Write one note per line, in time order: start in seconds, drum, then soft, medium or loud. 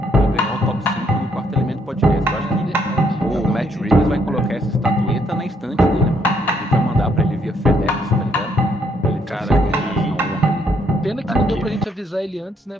0.02 taiko high medium
0.02 high woodblock soft
0.14 taiko loud
0.14 taiko low-mid medium
0.14 taiko high medium
0.14 high woodblock medium
0.38 taiko rim medium
0.38 taiko high medium
0.50 taiko high medium
0.61 taiko low-mid medium
0.61 taiko high medium
0.61 high woodblock soft
0.85 taiko rim medium
0.85 taiko high medium
0.97 taiko high soft
1.09 taiko low-mid medium
1.09 taiko high medium
1.09 high woodblock medium
1.33 taiko high medium
1.33 high woodblock soft
1.45 taiko high soft
1.56 taiko low-mid loud
1.56 taiko high medium
1.56 high woodblock soft
1.93 taiko high medium
2.03 taiko loud
2.03 taiko mid loud
2.03 taiko high medium
2.03 high woodblock medium
2.27 taiko rim medium
2.27 taiko high soft
2.39 taiko high medium
2.51 taiko mid loud
2.51 taiko high medium
2.51 high woodblock soft
2.74 taiko rim medium
2.74 taiko high medium
2.86 taiko high medium
2.98 taiko mid medium
2.98 taiko high medium
2.98 high woodblock medium
3.21 taiko medium
3.21 taiko high medium
3.21 high woodblock soft
3.33 taiko high medium
3.45 taiko mid medium
3.45 taiko high medium
3.45 high woodblock soft
3.80 taiko high medium
3.91 taiko loud
3.91 taiko low-mid medium
3.91 taiko high medium
3.91 high woodblock medium
4.16 taiko high medium
4.27 taiko high medium
4.38 taiko low-mid loud
4.38 taiko high medium
4.38 high woodblock soft
4.62 taiko low-mid medium
4.62 taiko high medium
4.73 taiko low-mid medium
4.73 taiko high medium
4.85 taiko low-mid medium
4.85 taiko high medium
4.85 high woodblock medium
4.97 taiko low-mid medium
5.08 taiko low-mid loud
5.08 taiko high medium
5.08 high woodblock soft
5.21 taiko high soft
5.32 taiko high medium
5.32 high woodblock soft
5.68 taiko high soft
5.79 taiko loud
5.79 taiko high medium
5.79 high woodblock medium
6.01 taiko low-mid medium
6.01 taiko mid loud
6.01 taiko high soft
6.14 taiko high soft
6.25 taiko rim medium
6.25 taiko high medium
6.25 high woodblock medium
6.48 taiko rim medium
6.48 taiko high soft
6.61 taiko high soft
6.71 taiko low-mid medium
6.71 taiko mid medium
6.71 taiko high medium
6.71 high woodblock medium
6.95 taiko medium
6.95 taiko low-mid medium
6.95 taiko mid medium
6.95 taiko high medium
6.95 high woodblock soft
7.07 taiko low-mid medium
7.07 taiko mid medium
7.07 taiko high soft
7.18 taiko low-mid medium
7.18 taiko mid loud
7.18 taiko high medium
7.18 high woodblock soft
7.43 taiko high soft
7.55 taiko high soft
7.65 taiko medium
7.65 taiko low-mid medium
7.65 taiko high medium
7.65 high woodblock soft
7.89 taiko rim medium
7.89 taiko high soft
8.01 taiko high soft
8.11 taiko low-mid loud
8.11 taiko high medium
8.11 high woodblock soft
8.34 taiko rim medium
8.34 taiko high medium
8.47 taiko high medium
8.57 taiko low-mid medium
8.57 taiko high medium
8.57 high woodblock medium
8.82 taiko high medium
8.82 high woodblock soft
8.94 taiko high soft
9.04 taiko low-mid loud
9.04 taiko high medium
9.04 high woodblock soft
9.40 taiko high medium
9.50 taiko medium
9.50 taiko mid loud
9.50 taiko high medium
9.50 high woodblock medium
9.74 taiko rim medium
9.74 taiko high soft
9.86 taiko high soft
9.96 taiko mid loud
9.96 taiko high medium
9.96 high woodblock soft
10.20 taiko rim medium
10.20 taiko high medium
10.32 taiko high medium
10.43 taiko mid loud
10.43 taiko high medium
10.43 high woodblock medium
10.66 taiko medium
10.66 taiko high medium
10.66 high woodblock soft
10.78 taiko high soft
10.89 taiko mid loud
10.89 taiko high medium
10.89 high woodblock soft
11.24 taiko high medium
11.35 taiko medium
11.35 taiko low-mid loud
11.35 taiko high medium
11.35 high woodblock medium
11.59 taiko high medium
11.70 taiko high medium